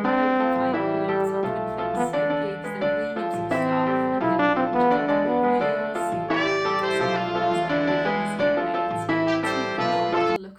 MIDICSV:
0, 0, Header, 1, 5, 480
1, 0, Start_track
1, 0, Key_signature, 0, "minor"
1, 0, Tempo, 347625
1, 1252, Time_signature, 4, 2, 24, 8
1, 14308, End_track
2, 0, Start_track
2, 0, Title_t, "Grand piano"
2, 0, Program_c, 0, 0
2, 58, Note_on_c, 0, 50, 74
2, 62, Note_on_c, 0, 62, 85
2, 67, Note_on_c, 0, 74, 78
2, 449, Note_off_c, 0, 50, 0
2, 452, Note_off_c, 0, 62, 0
2, 454, Note_off_c, 0, 74, 0
2, 544, Note_on_c, 0, 53, 69
2, 545, Note_on_c, 0, 65, 77
2, 552, Note_on_c, 0, 69, 81
2, 933, Note_off_c, 0, 53, 0
2, 933, Note_off_c, 0, 65, 0
2, 937, Note_off_c, 0, 69, 0
2, 1014, Note_on_c, 0, 52, 79
2, 1022, Note_on_c, 0, 64, 81
2, 1025, Note_on_c, 0, 76, 79
2, 1407, Note_off_c, 0, 52, 0
2, 1412, Note_off_c, 0, 64, 0
2, 1413, Note_off_c, 0, 76, 0
2, 1490, Note_on_c, 0, 55, 68
2, 1497, Note_on_c, 0, 67, 75
2, 1499, Note_on_c, 0, 69, 75
2, 1885, Note_off_c, 0, 55, 0
2, 1888, Note_off_c, 0, 67, 0
2, 1890, Note_off_c, 0, 69, 0
2, 1981, Note_on_c, 0, 53, 70
2, 1983, Note_on_c, 0, 65, 71
2, 1988, Note_on_c, 0, 69, 72
2, 2371, Note_off_c, 0, 53, 0
2, 2372, Note_off_c, 0, 65, 0
2, 2375, Note_off_c, 0, 69, 0
2, 2460, Note_on_c, 0, 53, 74
2, 2460, Note_on_c, 0, 65, 77
2, 2465, Note_on_c, 0, 69, 73
2, 2850, Note_off_c, 0, 53, 0
2, 2851, Note_off_c, 0, 65, 0
2, 2853, Note_off_c, 0, 69, 0
2, 2941, Note_on_c, 0, 50, 81
2, 2943, Note_on_c, 0, 62, 87
2, 2948, Note_on_c, 0, 74, 82
2, 3134, Note_off_c, 0, 50, 0
2, 3136, Note_off_c, 0, 62, 0
2, 3138, Note_off_c, 0, 74, 0
2, 3171, Note_on_c, 0, 50, 82
2, 3173, Note_on_c, 0, 62, 71
2, 3177, Note_on_c, 0, 74, 71
2, 3565, Note_off_c, 0, 50, 0
2, 3567, Note_off_c, 0, 62, 0
2, 3569, Note_off_c, 0, 74, 0
2, 3641, Note_on_c, 0, 56, 66
2, 3645, Note_on_c, 0, 68, 58
2, 3649, Note_on_c, 0, 71, 60
2, 3842, Note_off_c, 0, 56, 0
2, 3845, Note_off_c, 0, 68, 0
2, 3847, Note_off_c, 0, 71, 0
2, 3879, Note_on_c, 0, 50, 81
2, 3886, Note_on_c, 0, 74, 89
2, 3887, Note_on_c, 0, 62, 83
2, 4278, Note_off_c, 0, 50, 0
2, 4282, Note_off_c, 0, 74, 0
2, 4283, Note_off_c, 0, 62, 0
2, 4363, Note_on_c, 0, 53, 79
2, 4367, Note_on_c, 0, 65, 74
2, 4369, Note_on_c, 0, 69, 76
2, 4761, Note_off_c, 0, 53, 0
2, 4763, Note_off_c, 0, 65, 0
2, 4764, Note_off_c, 0, 69, 0
2, 4845, Note_on_c, 0, 52, 80
2, 4849, Note_on_c, 0, 76, 88
2, 4850, Note_on_c, 0, 64, 92
2, 5242, Note_off_c, 0, 52, 0
2, 5244, Note_off_c, 0, 76, 0
2, 5245, Note_off_c, 0, 64, 0
2, 5334, Note_on_c, 0, 55, 76
2, 5335, Note_on_c, 0, 67, 79
2, 5342, Note_on_c, 0, 69, 71
2, 5727, Note_off_c, 0, 55, 0
2, 5728, Note_off_c, 0, 67, 0
2, 5732, Note_off_c, 0, 69, 0
2, 5806, Note_on_c, 0, 53, 79
2, 5807, Note_on_c, 0, 65, 78
2, 5811, Note_on_c, 0, 69, 67
2, 6203, Note_off_c, 0, 53, 0
2, 6204, Note_off_c, 0, 65, 0
2, 6205, Note_off_c, 0, 69, 0
2, 6288, Note_on_c, 0, 53, 74
2, 6294, Note_on_c, 0, 65, 83
2, 6296, Note_on_c, 0, 69, 76
2, 6684, Note_off_c, 0, 53, 0
2, 6688, Note_off_c, 0, 65, 0
2, 6689, Note_off_c, 0, 69, 0
2, 6771, Note_on_c, 0, 50, 92
2, 6775, Note_on_c, 0, 62, 88
2, 6783, Note_on_c, 0, 74, 89
2, 6969, Note_off_c, 0, 50, 0
2, 6971, Note_off_c, 0, 62, 0
2, 6976, Note_off_c, 0, 74, 0
2, 7013, Note_on_c, 0, 50, 84
2, 7018, Note_on_c, 0, 62, 84
2, 7020, Note_on_c, 0, 74, 86
2, 7407, Note_off_c, 0, 50, 0
2, 7410, Note_off_c, 0, 62, 0
2, 7411, Note_off_c, 0, 74, 0
2, 7499, Note_on_c, 0, 56, 68
2, 7506, Note_on_c, 0, 68, 64
2, 7509, Note_on_c, 0, 71, 65
2, 7694, Note_off_c, 0, 56, 0
2, 7698, Note_off_c, 0, 68, 0
2, 7700, Note_off_c, 0, 71, 0
2, 7740, Note_on_c, 0, 50, 91
2, 7742, Note_on_c, 0, 62, 77
2, 7746, Note_on_c, 0, 74, 84
2, 8131, Note_off_c, 0, 50, 0
2, 8133, Note_off_c, 0, 62, 0
2, 8135, Note_off_c, 0, 74, 0
2, 8214, Note_on_c, 0, 53, 83
2, 8216, Note_on_c, 0, 65, 82
2, 8219, Note_on_c, 0, 69, 80
2, 8608, Note_off_c, 0, 53, 0
2, 8609, Note_off_c, 0, 65, 0
2, 8611, Note_off_c, 0, 69, 0
2, 8700, Note_on_c, 0, 52, 92
2, 8703, Note_on_c, 0, 64, 82
2, 8711, Note_on_c, 0, 76, 89
2, 8894, Note_off_c, 0, 52, 0
2, 8896, Note_off_c, 0, 64, 0
2, 8901, Note_off_c, 0, 76, 0
2, 9179, Note_on_c, 0, 55, 85
2, 9182, Note_on_c, 0, 67, 86
2, 9185, Note_on_c, 0, 69, 87
2, 9570, Note_off_c, 0, 55, 0
2, 9573, Note_off_c, 0, 67, 0
2, 9574, Note_off_c, 0, 69, 0
2, 9664, Note_on_c, 0, 53, 81
2, 9666, Note_on_c, 0, 65, 79
2, 9673, Note_on_c, 0, 69, 77
2, 10054, Note_off_c, 0, 53, 0
2, 10054, Note_off_c, 0, 65, 0
2, 10059, Note_off_c, 0, 69, 0
2, 10145, Note_on_c, 0, 53, 81
2, 10151, Note_on_c, 0, 65, 87
2, 10153, Note_on_c, 0, 69, 80
2, 10534, Note_off_c, 0, 53, 0
2, 10537, Note_off_c, 0, 65, 0
2, 10539, Note_off_c, 0, 69, 0
2, 10622, Note_on_c, 0, 62, 95
2, 10623, Note_on_c, 0, 50, 95
2, 10630, Note_on_c, 0, 74, 88
2, 10816, Note_off_c, 0, 50, 0
2, 10816, Note_off_c, 0, 62, 0
2, 10820, Note_off_c, 0, 74, 0
2, 10867, Note_on_c, 0, 50, 86
2, 10870, Note_on_c, 0, 62, 89
2, 10873, Note_on_c, 0, 74, 88
2, 11059, Note_off_c, 0, 50, 0
2, 11060, Note_off_c, 0, 62, 0
2, 11062, Note_off_c, 0, 74, 0
2, 11115, Note_on_c, 0, 56, 86
2, 11117, Note_on_c, 0, 68, 83
2, 11119, Note_on_c, 0, 71, 81
2, 11500, Note_off_c, 0, 56, 0
2, 11501, Note_off_c, 0, 68, 0
2, 11503, Note_off_c, 0, 71, 0
2, 11590, Note_on_c, 0, 50, 92
2, 11592, Note_on_c, 0, 62, 88
2, 11598, Note_on_c, 0, 74, 91
2, 11780, Note_off_c, 0, 50, 0
2, 11781, Note_off_c, 0, 62, 0
2, 11785, Note_off_c, 0, 74, 0
2, 11827, Note_on_c, 0, 53, 76
2, 11833, Note_on_c, 0, 65, 77
2, 11833, Note_on_c, 0, 69, 74
2, 12018, Note_off_c, 0, 53, 0
2, 12022, Note_off_c, 0, 65, 0
2, 12022, Note_off_c, 0, 69, 0
2, 12063, Note_on_c, 0, 53, 85
2, 12068, Note_on_c, 0, 65, 81
2, 12075, Note_on_c, 0, 69, 83
2, 12453, Note_off_c, 0, 53, 0
2, 12456, Note_off_c, 0, 65, 0
2, 12460, Note_off_c, 0, 69, 0
2, 12547, Note_on_c, 0, 52, 87
2, 12550, Note_on_c, 0, 64, 102
2, 12553, Note_on_c, 0, 76, 92
2, 12936, Note_off_c, 0, 52, 0
2, 12938, Note_off_c, 0, 64, 0
2, 12939, Note_off_c, 0, 76, 0
2, 13019, Note_on_c, 0, 55, 81
2, 13023, Note_on_c, 0, 67, 85
2, 13028, Note_on_c, 0, 69, 83
2, 13411, Note_off_c, 0, 55, 0
2, 13414, Note_off_c, 0, 67, 0
2, 13417, Note_off_c, 0, 69, 0
2, 13501, Note_on_c, 0, 53, 84
2, 13506, Note_on_c, 0, 65, 85
2, 13511, Note_on_c, 0, 69, 84
2, 13893, Note_off_c, 0, 53, 0
2, 13896, Note_off_c, 0, 65, 0
2, 13899, Note_off_c, 0, 69, 0
2, 13978, Note_on_c, 0, 53, 90
2, 13981, Note_on_c, 0, 65, 92
2, 13988, Note_on_c, 0, 69, 90
2, 14308, Note_off_c, 0, 53, 0
2, 14308, Note_off_c, 0, 65, 0
2, 14308, Note_off_c, 0, 69, 0
2, 14308, End_track
3, 0, Start_track
3, 0, Title_t, "Horn section"
3, 0, Program_c, 1, 61
3, 8691, Note_on_c, 1, 74, 109
3, 8703, Note_on_c, 1, 67, 85
3, 9362, Note_off_c, 1, 74, 0
3, 9415, Note_on_c, 1, 72, 104
3, 9416, Note_off_c, 1, 67, 0
3, 9433, Note_on_c, 1, 64, 83
3, 9433, Note_on_c, 1, 67, 85
3, 9870, Note_off_c, 1, 64, 0
3, 9870, Note_off_c, 1, 67, 0
3, 9891, Note_on_c, 1, 65, 100
3, 9895, Note_off_c, 1, 72, 0
3, 9908, Note_on_c, 1, 57, 77
3, 9913, Note_on_c, 1, 62, 73
3, 10602, Note_on_c, 1, 64, 89
3, 10613, Note_off_c, 1, 65, 0
3, 10627, Note_on_c, 1, 56, 69
3, 10628, Note_on_c, 1, 59, 65
3, 10806, Note_off_c, 1, 57, 0
3, 10808, Note_off_c, 1, 62, 0
3, 11766, Note_off_c, 1, 56, 0
3, 12006, Note_off_c, 1, 59, 0
3, 12048, Note_off_c, 1, 64, 0
3, 12796, Note_on_c, 1, 67, 93
3, 12799, Note_on_c, 1, 60, 59
3, 12802, Note_on_c, 1, 64, 69
3, 12900, Note_off_c, 1, 67, 0
3, 13025, Note_off_c, 1, 64, 0
3, 13038, Note_on_c, 1, 67, 80
3, 13038, Note_on_c, 1, 72, 104
3, 13041, Note_on_c, 1, 64, 78
3, 13474, Note_off_c, 1, 72, 0
3, 13514, Note_on_c, 1, 62, 76
3, 13514, Note_on_c, 1, 71, 100
3, 13519, Note_on_c, 1, 65, 78
3, 13693, Note_off_c, 1, 60, 0
3, 13698, Note_off_c, 1, 67, 0
3, 13700, Note_off_c, 1, 64, 0
3, 13953, Note_off_c, 1, 71, 0
3, 13975, Note_off_c, 1, 65, 0
3, 13976, Note_off_c, 1, 62, 0
3, 13992, Note_on_c, 1, 65, 80
3, 13993, Note_on_c, 1, 62, 78
3, 13999, Note_on_c, 1, 69, 99
3, 14308, Note_off_c, 1, 62, 0
3, 14308, Note_off_c, 1, 65, 0
3, 14308, Note_off_c, 1, 69, 0
3, 14308, End_track
4, 0, Start_track
4, 0, Title_t, "Trombone"
4, 0, Program_c, 2, 57
4, 56, Note_on_c, 2, 60, 106
4, 1017, Note_on_c, 2, 55, 94
4, 1038, Note_off_c, 2, 60, 0
4, 1981, Note_on_c, 2, 57, 92
4, 2002, Note_off_c, 2, 55, 0
4, 2697, Note_off_c, 2, 57, 0
4, 2707, Note_on_c, 2, 59, 93
4, 2812, Note_off_c, 2, 59, 0
4, 2952, Note_on_c, 2, 62, 81
4, 3389, Note_off_c, 2, 62, 0
4, 4849, Note_on_c, 2, 60, 101
4, 5756, Note_off_c, 2, 60, 0
4, 5810, Note_on_c, 2, 64, 96
4, 6035, Note_off_c, 2, 64, 0
4, 6055, Note_on_c, 2, 62, 118
4, 6278, Note_off_c, 2, 62, 0
4, 6300, Note_on_c, 2, 60, 86
4, 6407, Note_off_c, 2, 60, 0
4, 6537, Note_on_c, 2, 59, 107
4, 6856, Note_on_c, 2, 57, 82
4, 6877, Note_off_c, 2, 59, 0
4, 7015, Note_off_c, 2, 57, 0
4, 7021, Note_on_c, 2, 56, 92
4, 7260, Note_on_c, 2, 59, 98
4, 7281, Note_off_c, 2, 56, 0
4, 7737, Note_off_c, 2, 59, 0
4, 7748, Note_on_c, 2, 57, 86
4, 8646, Note_off_c, 2, 57, 0
4, 14308, End_track
5, 0, Start_track
5, 0, Title_t, "Upright bass"
5, 0, Program_c, 3, 32
5, 50, Note_on_c, 3, 38, 82
5, 721, Note_off_c, 3, 38, 0
5, 766, Note_on_c, 3, 33, 89
5, 1890, Note_off_c, 3, 33, 0
5, 1970, Note_on_c, 3, 35, 92
5, 2641, Note_off_c, 3, 35, 0
5, 2686, Note_on_c, 3, 40, 92
5, 3810, Note_off_c, 3, 40, 0
5, 3893, Note_on_c, 3, 38, 88
5, 4562, Note_off_c, 3, 38, 0
5, 4605, Note_on_c, 3, 33, 97
5, 5730, Note_off_c, 3, 33, 0
5, 5807, Note_on_c, 3, 35, 91
5, 6480, Note_off_c, 3, 35, 0
5, 6530, Note_on_c, 3, 40, 96
5, 7653, Note_off_c, 3, 40, 0
5, 7726, Note_on_c, 3, 38, 92
5, 8400, Note_off_c, 3, 38, 0
5, 8449, Note_on_c, 3, 33, 99
5, 9572, Note_off_c, 3, 33, 0
5, 9655, Note_on_c, 3, 35, 93
5, 10324, Note_off_c, 3, 35, 0
5, 10372, Note_on_c, 3, 40, 99
5, 11493, Note_off_c, 3, 40, 0
5, 11580, Note_on_c, 3, 38, 101
5, 12247, Note_off_c, 3, 38, 0
5, 12296, Note_on_c, 3, 33, 95
5, 13417, Note_off_c, 3, 33, 0
5, 13497, Note_on_c, 3, 35, 86
5, 14167, Note_off_c, 3, 35, 0
5, 14213, Note_on_c, 3, 40, 98
5, 14308, Note_off_c, 3, 40, 0
5, 14308, End_track
0, 0, End_of_file